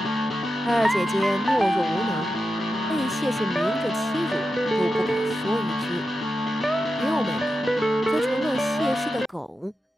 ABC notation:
X:1
M:4/4
L:1/8
Q:"Swing" 1/4=155
K:Dmix
V:1 name="Electric slide guitar"
z4 c'2 c' a | g6 z2 | z2 e4 d B | A A A z4 z |
z2 e4 d B | A A c z d =f2 c |]
V:2 name="Overdriven electric guitar" clef=bass
[D,A,] [D,A,] [D,B,] [D,B,] [D,A,] [D,A,] [D,B,] [D,B,] | [A,,E,] [A,,E,] [A,,F,] [A,,F,] [A,,E,] [A,,E,] [A,,F,] [A,,F,] | [D,A,] [D,A,] [D,B,] [D,B,] [D,A,] [D,A,] [D,B,] [D,B,] | [D,A,] [D,A,] [D,B,] [D,B,] [D,A,] [D,A,] [D,B,] [D,B,] |
[D,A,] [D,A,] [D,B,] [D,B,] [D,A,] [D,A,] [D,B,] [D,B,] | [D,A,] [D,A,] [D,B,] [D,B,] [D,A,] [D,A,] [D,B,] [D,B,] |]